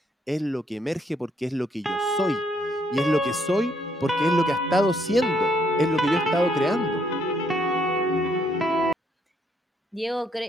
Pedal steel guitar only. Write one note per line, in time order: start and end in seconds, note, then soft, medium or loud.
1.86 3.01 G#4 medium
2.98 4.09 C#5 medium
4.09 5.22 B4 medium
5.22 5.98 A4 medium
5.98 6.07 B4 medium
6.07 6.17 A4 medium
6.16 6.26 G#4 medium
6.26 6.35 A4 medium
6.35 7.52 G#4 medium
7.50 8.66 F#4 medium
8.61 8.93 E4 medium